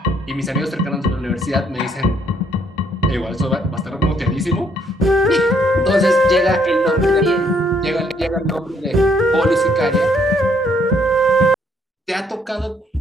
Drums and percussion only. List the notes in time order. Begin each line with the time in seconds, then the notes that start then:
0.05 taiko, taiko mid, taiko high, high woodblock
0.30 high woodblock
0.43 taiko high
0.55 taiko mid, taiko high, high woodblock
0.79 taiko mid, taiko high, high woodblock
0.93 taiko high
1.04 taiko, taiko low-mid, taiko high, high woodblock
1.30 taiko low-mid, taiko high
1.42 taiko low-mid, taiko high, high woodblock
1.54 taiko low-mid, taiko high, high woodblock
1.78 taiko rim, taiko high, high woodblock
2.03 taiko, taiko low-mid, taiko high, high woodblock
2.28 taiko low-mid, taiko high, high woodblock
2.41 taiko high
2.53 taiko low-mid, taiko high, high woodblock
2.78 taiko low-mid, taiko high, high woodblock
2.92 taiko high
3.03 taiko, taiko low-mid, taiko mid, taiko high, high woodblock
3.28 taiko high
3.40 taiko low-mid, taiko mid, taiko high, high woodblock
3.52 taiko high, high woodblock
3.64 taiko low-mid, taiko mid
3.77 taiko high, high woodblock
3.91 taiko high
4.02 taiko, taiko low-mid, taiko mid, taiko high, high woodblock
4.26 taiko low-mid, taiko mid, taiko high, high woodblock
4.40 taiko high
4.51 taiko low-mid, taiko mid, taiko high, high woodblock
4.76 taiko high, high woodblock
4.88 taiko high
5.00 taiko, taiko low-mid, taiko high
5.24 taiko low-mid
5.38 taiko high
5.49 taiko low-mid, taiko high
5.62 taiko low-mid
5.74 taiko, taiko low-mid
5.87 taiko low-mid, taiko high
6.01 taiko high
6.24 taiko
6.48 taiko low-mid, taiko high
6.87 taiko high
6.97 taiko, taiko mid, taiko high
7.22 taiko mid
7.37 taiko high
7.47 taiko mid, taiko high
7.59 taiko mid
7.72 taiko, taiko mid
7.83 taiko mid, taiko high
7.99 taiko high
8.21 taiko
8.36 taiko high
8.45 taiko mid, taiko high
8.85 taiko high
8.94 taiko, taiko low-mid, taiko high
9.07 taiko low-mid
9.19 taiko low-mid
9.33 taiko high
9.44 taiko low-mid, taiko high
9.68 taiko low-mid
9.82 taiko high
9.93 taiko low-mid, taiko high
10.05 taiko low-mid
10.16 taiko, taiko low-mid
10.30 taiko low-mid, taiko high
10.42 taiko low-mid, taiko high
10.66 taiko low-mid
10.80 taiko high
10.91 taiko, taiko low-mid, taiko mid, taiko high
11.29 taiko high
11.40 taiko low-mid, taiko mid, taiko high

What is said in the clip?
y mis amigos cercanos de la universidad me dicen, igual eso va, a estar muteadísimo. Entonces llega el nombre de, llega, llega el nombre de Polisicaria ¿Te ha tocado,